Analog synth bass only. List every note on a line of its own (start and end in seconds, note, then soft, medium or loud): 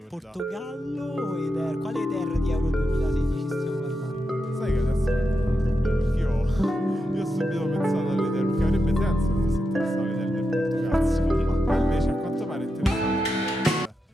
2.34 3.09 E1 medium
3.12 3.32 E1 medium
4.68 5.43 E1 medium
5.46 6.60 E1 medium
8.58 9.33 E1 medium
9.36 9.55 E1 medium
10.92 11.67 E1 medium
11.70 12.09 E1 medium